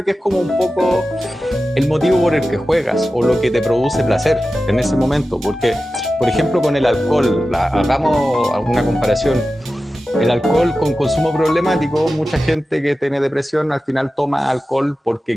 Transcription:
0.30 E2 G3 B3 D4 F#4, kick, open hi-hat
0.49 E5
0.61 D5, closed hi-hat
0.79 G3 B3 C#4 E4 C5, open hi-hat
0.91 A1 C#5, kick, open hi-hat
1.11 E4
1.21 G4, closed hi-hat
1.40 B4, muted upright bass stroke
1.51 B1 C#5, kick, open hi-hat
1.81 closed hi-hat
2.00 G3 B3 C#4 E4 G5, muted upright bass stroke, open hi-hat
2.11 A1, kick, open hi-hat
2.42 G3 B3 C#4 G4, closed hi-hat
2.72 D2, kick, open hi-hat
2.92 F#3 A3 C#4 E4
3.02 closed hi-hat
3.21 F#3 A3 C#4 E4 B4, open hi-hat
3.32 A1 A4, kick, open hi-hat
3.55 C#5
3.63 E5, closed hi-hat
3.84 A5
3.93 A1 G3 B3 C4 E4 G5, kick, open hi-hat
4.14 F#5
4.22 E5, closed hi-hat
4.42 D5, open hi-hat
4.52 G#1 C5, kick, open hi-hat
4.72 D#5
4.82 F#3 C4 D4 D#4, closed hi-hat
5.01 open hi-hat
5.12 G1, kick, open hi-hat
5.42 G5, closed hi-hat
5.61 F5, muted upright bass stroke, open hi-hat
5.72 D2 F#5, kick, open hi-hat
5.94 G5
6.03 E5, closed hi-hat
6.22 F#5, muted upright bass stroke, open hi-hat
6.33 D2 F3 A3 C4 E4 F5, kick, open hi-hat
6.53 E5
6.63 D5, closed hi-hat
6.82 F#1 B4
6.93 G1, kick, open hi-hat
7.23 F3 A3 B3 F4, closed hi-hat
7.53 C2, kick, open hi-hat
7.73 E3 G3 B3 D4
7.83 closed hi-hat
8.02 C#2 E3 G3 B3 D4 A#5
8.13 G1 B5, kick, open hi-hat
8.34 C6
8.44 closed hi-hat
8.48 A5
8.62 B1
8.66 G#5
8.73 E1 F#3 G3 B3 D4 G5, kick, open hi-hat
8.95 F#5
9.03 E5, closed hi-hat
9.21 G1 E3 G3 B3 C#4 D5, open hi-hat
9.35 A1 C#5, kick, open hi-hat
9.64 C#2, closed hi-hat
9.94 D2, kick, open hi-hat
10.07 B4
10.14 E3 F#3 A3 C#4 C#5
10.25 D5, closed hi-hat
10.43 E3 F#3 A3 C#4 F5, open hi-hat
10.54 A1 F#5, kick, open hi-hat
10.75 A4
10.85 C#5, closed hi-hat
11.03 C#2 E5, open hi-hat
11.15 D2 F#5, kick, open hi-hat
11.35 A5
11.45 C#6, closed hi-hat
11.64 E3 F#3 A3 C#4 A5, open hi-hat
11.75 A1
11.95 snare
12.06 snare
12.25 snare
12.36 B1, kick, crash

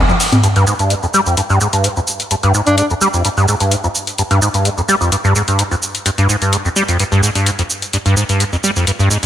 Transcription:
0.09 F2, high tom, shaker
0.20 open hi-hat, ride, shaker
0.32 closed hi-hat, mid tom, high conga, shaker
0.43 G2, closed hi-hat, shaker
0.56 G2, closed hi-hat, shaker
0.67 G#2, shaker
0.79 G2, closed hi-hat, shaker
0.90 G#2, closed hi-hat, shaker
1.03 F2, shaker
1.14 G3, shaker
1.26 F2, shaker
1.37 G2, closed hi-hat, shaker
1.50 G2, shaker
1.61 G#2, shaker
1.73 G2, closed hi-hat, shaker
1.84 G#2, closed hi-hat, shaker
1.96 F2, shaker
2.07 shaker
2.20 closed hi-hat, shaker
2.31 G2, closed hi-hat, shaker
2.43 G2, closed hi-hat, shaker
2.54 G#2, shaker
2.67 G2 D4, closed hi-hat, shaker
2.78 G#2 D4, closed hi-hat, shaker
2.90 F2, shaker
3.01 G3, shaker
3.14 F2, shaker
3.25 G2, closed hi-hat, shaker
3.37 G2, shaker
3.48 G#2, shaker
3.60 G2, closed hi-hat, shaker
3.71 G#2, closed hi-hat, shaker
3.84 F2, shaker
3.95 shaker
4.07 closed hi-hat, shaker
4.18 G2, closed hi-hat, shaker
4.31 G2, closed hi-hat, shaker
4.42 G#2, shaker
4.54 G2, closed hi-hat, shaker
4.65 G#2, closed hi-hat, shaker
4.78 F2, shaker
4.89 G3, shaker
5.01 F2, shaker
5.12 G2, closed hi-hat, shaker
5.24 G2, shaker
5.35 G#2, shaker
5.48 G2, closed hi-hat, shaker
5.59 G#2, closed hi-hat, shaker
5.71 F2, shaker
5.82 shaker
5.95 closed hi-hat, shaker
6.06 G2, closed hi-hat, shaker
6.18 G2, closed hi-hat, shaker
6.29 G#2, shaker
6.42 G2, closed hi-hat, shaker
6.53 G#2, closed hi-hat, shaker
6.65 F2, shaker
6.76 G3, shaker
6.88 F2, closed hi-hat, shaker
7.00 G2, closed hi-hat, shaker
7.12 G2, shaker
7.23 G#2, shaker
7.35 G2, closed hi-hat, shaker
7.46 G#2, closed hi-hat, shaker
7.59 F2, closed hi-hat, shaker
7.70 shaker
7.82 closed hi-hat, shaker
7.93 G2, closed hi-hat, shaker
8.06 G2, closed hi-hat, shaker
8.17 G#2, shaker
8.29 G2, closed hi-hat, shaker
8.40 G#2, closed hi-hat, shaker
8.53 F2, shaker
8.64 G3, shaker
8.76 F2, shaker
8.87 G2, closed hi-hat, shaker
8.99 G2, shaker
9.10 G#2, shaker

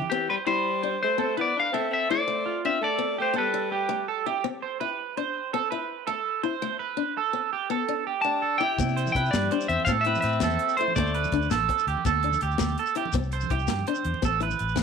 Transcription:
0.02 low conga
0.10 E3 C4 G4
0.29 G3 B4 C5
0.47 G3 E4 C5 B5
0.83 D4 C5
1.03 A3 C5
1.18 C4 A4
1.37 B3 E4 B4
1.41 D5
1.57 D4 F5
1.73 A3 C4 A4 E5
1.91 C4 E5
2.10 A3 E4 C5 D5
2.28 A3
2.46 F4
2.65 C4 D4 E5
2.81 A3 A4 D5
2.98 C4
3.18 A3 G4 C5
3.34 B3 A4
3.38 G3 B4
3.54 muted steel-string acoustic guitar stroke
3.72 G4
3.89 A3
4.08 A4
4.26 E4 G4
4.44 C4
4.62 C5
4.80 E4 B4
5.17 D4 C5
5.53 C4 A4
5.71 E4 B4
6.07 A3 A4
6.43 E4 C5
6.62 A3
6.79 B4
6.97 D4
7.17 A4
7.33 C4
7.53 G4
7.70 B3 A4
7.88 D4
8.07 G4
8.22 A3 D4 A5
8.42 A4
8.58 E4 G4 G5
8.63 E4
8.78 C3 C4, kick, closed hi-hat, high conga, shekere
8.89 shekere
8.96 C5, closed hi-hat, shekere
9.07 low conga, shekere
9.12 C3 E4 B4 G5, kick, closed hi-hat
9.16 shekere
9.25 low conga, shekere
9.31 G2 G3 D5, snare, closed hi-hat, high conga, low conga, shekere
9.43 low conga
9.51 D4 C5, closed hi-hat
9.61 low conga, shekere
9.68 E2 C4 E5, closed hi-hat
9.80 low conga
9.85 A2 C4 F5, kick, closed hi-hat, shekere
9.89 A4, high conga, low conga
10.00 E5, low conga
10.05 C4 E4 B4, closed hi-hat, low conga
10.15 low conga, shekere
10.20 A2 C4 E5, snare, closed hi-hat, shekere
10.32 shekere
10.40 E2 A3 A4, snare, closed hi-hat, high conga, shekere
10.51 low conga, shekere
10.59 closed hi-hat
10.69 shekere
10.77 A3 E4 C5, closed hi-hat, low conga
10.88 low conga
10.95 D2 A3 D5, kick, closed hi-hat, high conga, shekere
11.07 shekere
11.14 B4, closed hi-hat
11.24 low conga, shekere
11.32 D2 D4, kick, closed hi-hat, shekere
11.42 low conga, shekere
11.51 A1 A4, snare, closed hi-hat, high conga, low conga, shekere
11.61 low conga
11.69 C4, kick, closed hi-hat
11.78 low conga, shekere
11.87 D2 G4, closed hi-hat
11.97 low conga
12.05 D2 A4, muted steel-string acoustic guitar stroke, kick, closed hi-hat, high conga, low conga, shekere
12.15 low conga
12.23 D4, closed hi-hat, low conga
12.32 low conga, shekere
12.41 D2 G4, closed hi-hat, shekere
12.51 shekere
12.58 D2 A3, snare, closed hi-hat, high conga, shekere
12.68 low conga, shekere
12.78 A4, closed hi-hat
12.86 shekere
12.95 E4 G4, closed hi-hat, low conga
13.05 low conga
13.13 C2 C4, kick, closed hi-hat, high conga, shekere
13.23 shekere
13.32 C5, closed hi-hat, shekere
13.41 low conga, shekere
13.50 C2 E4 G4, kick, closed hi-hat, shekere
13.59 low conga, shekere
13.67 G2, snare, closed hi-hat, high conga, low conga, shekere
13.79 low conga
13.87 D4 C5, closed hi-hat
13.95 low conga, shekere
14.05 E2, closed hi-hat
14.14 low conga
14.22 A1 C4 A4, kick, closed hi-hat, high conga, low conga, shekere
14.40 E4 B4, closed hi-hat
14.51 low conga, shekere
14.58 A1, closed hi-hat, low conga, shekere
14.69 shekere
14.76 E2 A3, snare, closed hi-hat, high conga, shekere

